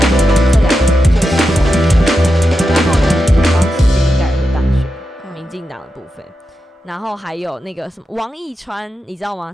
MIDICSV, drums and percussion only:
0, 0, Header, 1, 2, 480
1, 0, Start_track
1, 0, Key_signature, 0, "major"
1, 0, Tempo, 342857
1, 1467, Time_signature, 4, 2, 24, 8
1, 13230, End_track
2, 0, Start_track
2, 0, Title_t, "Drums"
2, 25, Note_on_c, 9, 51, 77
2, 27, Note_on_c, 9, 38, 102
2, 27, Note_on_c, 9, 42, 70
2, 33, Note_off_c, 9, 38, 0
2, 33, Note_on_c, 9, 38, 99
2, 151, Note_on_c, 9, 63, 56
2, 155, Note_off_c, 9, 38, 0
2, 155, Note_on_c, 9, 38, 47
2, 165, Note_off_c, 9, 51, 0
2, 167, Note_off_c, 9, 42, 0
2, 267, Note_on_c, 9, 42, 84
2, 269, Note_off_c, 9, 38, 0
2, 269, Note_on_c, 9, 38, 44
2, 270, Note_on_c, 9, 51, 64
2, 291, Note_off_c, 9, 63, 0
2, 393, Note_off_c, 9, 38, 0
2, 393, Note_on_c, 9, 38, 32
2, 407, Note_off_c, 9, 42, 0
2, 410, Note_off_c, 9, 51, 0
2, 506, Note_on_c, 9, 63, 76
2, 507, Note_on_c, 9, 42, 72
2, 511, Note_on_c, 9, 51, 84
2, 533, Note_off_c, 9, 38, 0
2, 646, Note_off_c, 9, 63, 0
2, 647, Note_off_c, 9, 42, 0
2, 648, Note_off_c, 9, 51, 0
2, 648, Note_on_c, 9, 51, 38
2, 745, Note_on_c, 9, 42, 89
2, 748, Note_on_c, 9, 36, 94
2, 756, Note_off_c, 9, 51, 0
2, 756, Note_on_c, 9, 51, 67
2, 874, Note_on_c, 9, 63, 54
2, 885, Note_off_c, 9, 42, 0
2, 888, Note_off_c, 9, 36, 0
2, 896, Note_off_c, 9, 51, 0
2, 986, Note_on_c, 9, 38, 100
2, 986, Note_on_c, 9, 42, 68
2, 988, Note_on_c, 9, 51, 86
2, 995, Note_off_c, 9, 38, 0
2, 995, Note_on_c, 9, 38, 93
2, 1014, Note_off_c, 9, 63, 0
2, 1126, Note_off_c, 9, 42, 0
2, 1128, Note_off_c, 9, 51, 0
2, 1135, Note_off_c, 9, 38, 0
2, 1226, Note_on_c, 9, 42, 84
2, 1228, Note_on_c, 9, 51, 61
2, 1232, Note_on_c, 9, 63, 84
2, 1366, Note_off_c, 9, 42, 0
2, 1368, Note_off_c, 9, 51, 0
2, 1372, Note_off_c, 9, 63, 0
2, 1464, Note_on_c, 9, 51, 80
2, 1465, Note_on_c, 9, 42, 72
2, 1467, Note_on_c, 9, 36, 102
2, 1602, Note_on_c, 9, 38, 34
2, 1604, Note_off_c, 9, 51, 0
2, 1605, Note_off_c, 9, 42, 0
2, 1607, Note_off_c, 9, 36, 0
2, 1705, Note_on_c, 9, 42, 88
2, 1709, Note_on_c, 9, 46, 74
2, 1710, Note_on_c, 9, 63, 85
2, 1742, Note_off_c, 9, 38, 0
2, 1845, Note_off_c, 9, 42, 0
2, 1849, Note_off_c, 9, 46, 0
2, 1850, Note_off_c, 9, 63, 0
2, 1946, Note_on_c, 9, 38, 101
2, 1946, Note_on_c, 9, 42, 71
2, 1953, Note_on_c, 9, 51, 75
2, 1955, Note_off_c, 9, 38, 0
2, 1955, Note_on_c, 9, 38, 99
2, 2075, Note_on_c, 9, 63, 59
2, 2082, Note_off_c, 9, 51, 0
2, 2082, Note_on_c, 9, 51, 40
2, 2086, Note_off_c, 9, 42, 0
2, 2095, Note_off_c, 9, 38, 0
2, 2185, Note_off_c, 9, 51, 0
2, 2185, Note_on_c, 9, 42, 87
2, 2185, Note_on_c, 9, 51, 60
2, 2187, Note_on_c, 9, 36, 54
2, 2215, Note_off_c, 9, 63, 0
2, 2305, Note_on_c, 9, 38, 40
2, 2325, Note_off_c, 9, 42, 0
2, 2325, Note_off_c, 9, 51, 0
2, 2327, Note_off_c, 9, 36, 0
2, 2425, Note_on_c, 9, 42, 72
2, 2431, Note_on_c, 9, 63, 73
2, 2432, Note_on_c, 9, 51, 81
2, 2445, Note_off_c, 9, 38, 0
2, 2565, Note_off_c, 9, 42, 0
2, 2571, Note_off_c, 9, 63, 0
2, 2572, Note_off_c, 9, 51, 0
2, 2572, Note_on_c, 9, 51, 43
2, 2658, Note_off_c, 9, 51, 0
2, 2658, Note_on_c, 9, 51, 65
2, 2665, Note_on_c, 9, 42, 90
2, 2666, Note_on_c, 9, 38, 49
2, 2668, Note_on_c, 9, 36, 89
2, 2798, Note_off_c, 9, 51, 0
2, 2800, Note_on_c, 9, 63, 58
2, 2805, Note_off_c, 9, 42, 0
2, 2806, Note_off_c, 9, 38, 0
2, 2808, Note_off_c, 9, 36, 0
2, 2892, Note_on_c, 9, 51, 75
2, 2903, Note_on_c, 9, 38, 94
2, 2906, Note_off_c, 9, 38, 0
2, 2906, Note_on_c, 9, 38, 94
2, 2906, Note_on_c, 9, 42, 72
2, 2940, Note_off_c, 9, 63, 0
2, 3032, Note_off_c, 9, 51, 0
2, 3046, Note_off_c, 9, 38, 0
2, 3046, Note_off_c, 9, 42, 0
2, 3140, Note_on_c, 9, 63, 78
2, 3142, Note_on_c, 9, 38, 90
2, 3146, Note_on_c, 9, 42, 88
2, 3149, Note_on_c, 9, 51, 78
2, 3275, Note_off_c, 9, 38, 0
2, 3275, Note_on_c, 9, 38, 43
2, 3280, Note_off_c, 9, 63, 0
2, 3286, Note_off_c, 9, 42, 0
2, 3289, Note_off_c, 9, 51, 0
2, 3387, Note_on_c, 9, 42, 72
2, 3392, Note_off_c, 9, 38, 0
2, 3392, Note_on_c, 9, 38, 33
2, 3399, Note_on_c, 9, 51, 50
2, 3516, Note_off_c, 9, 51, 0
2, 3516, Note_on_c, 9, 51, 74
2, 3523, Note_off_c, 9, 38, 0
2, 3523, Note_on_c, 9, 38, 85
2, 3527, Note_off_c, 9, 42, 0
2, 3626, Note_on_c, 9, 42, 89
2, 3629, Note_off_c, 9, 38, 0
2, 3629, Note_on_c, 9, 38, 45
2, 3632, Note_on_c, 9, 63, 86
2, 3656, Note_off_c, 9, 51, 0
2, 3749, Note_on_c, 9, 51, 59
2, 3763, Note_off_c, 9, 38, 0
2, 3763, Note_on_c, 9, 38, 32
2, 3766, Note_off_c, 9, 42, 0
2, 3772, Note_off_c, 9, 63, 0
2, 3866, Note_off_c, 9, 38, 0
2, 3866, Note_on_c, 9, 38, 98
2, 3866, Note_on_c, 9, 42, 71
2, 3870, Note_off_c, 9, 51, 0
2, 3870, Note_on_c, 9, 51, 82
2, 3874, Note_off_c, 9, 38, 0
2, 3874, Note_on_c, 9, 38, 110
2, 3990, Note_on_c, 9, 63, 57
2, 3994, Note_off_c, 9, 38, 0
2, 3994, Note_on_c, 9, 38, 49
2, 4006, Note_off_c, 9, 42, 0
2, 4010, Note_off_c, 9, 51, 0
2, 4100, Note_on_c, 9, 51, 72
2, 4105, Note_on_c, 9, 42, 84
2, 4108, Note_on_c, 9, 36, 52
2, 4112, Note_off_c, 9, 38, 0
2, 4112, Note_on_c, 9, 38, 95
2, 4130, Note_off_c, 9, 63, 0
2, 4232, Note_off_c, 9, 38, 0
2, 4232, Note_on_c, 9, 38, 95
2, 4240, Note_off_c, 9, 51, 0
2, 4245, Note_off_c, 9, 42, 0
2, 4247, Note_on_c, 9, 51, 67
2, 4248, Note_off_c, 9, 36, 0
2, 4337, Note_off_c, 9, 51, 0
2, 4337, Note_on_c, 9, 51, 80
2, 4342, Note_on_c, 9, 63, 76
2, 4345, Note_on_c, 9, 42, 72
2, 4372, Note_off_c, 9, 38, 0
2, 4477, Note_off_c, 9, 51, 0
2, 4479, Note_on_c, 9, 51, 40
2, 4482, Note_off_c, 9, 63, 0
2, 4485, Note_off_c, 9, 42, 0
2, 4585, Note_on_c, 9, 42, 90
2, 4588, Note_off_c, 9, 51, 0
2, 4588, Note_on_c, 9, 36, 91
2, 4588, Note_on_c, 9, 51, 63
2, 4725, Note_off_c, 9, 42, 0
2, 4725, Note_on_c, 9, 63, 58
2, 4728, Note_off_c, 9, 36, 0
2, 4728, Note_off_c, 9, 51, 0
2, 4827, Note_on_c, 9, 38, 97
2, 4827, Note_on_c, 9, 42, 71
2, 4865, Note_off_c, 9, 63, 0
2, 4967, Note_off_c, 9, 38, 0
2, 4967, Note_off_c, 9, 42, 0
2, 5061, Note_on_c, 9, 63, 83
2, 5063, Note_on_c, 9, 51, 61
2, 5066, Note_on_c, 9, 42, 84
2, 5201, Note_off_c, 9, 63, 0
2, 5203, Note_off_c, 9, 51, 0
2, 5206, Note_off_c, 9, 42, 0
2, 5306, Note_on_c, 9, 49, 76
2, 5307, Note_on_c, 9, 36, 103
2, 5446, Note_off_c, 9, 49, 0
2, 5447, Note_off_c, 9, 36, 0
2, 13230, End_track
0, 0, End_of_file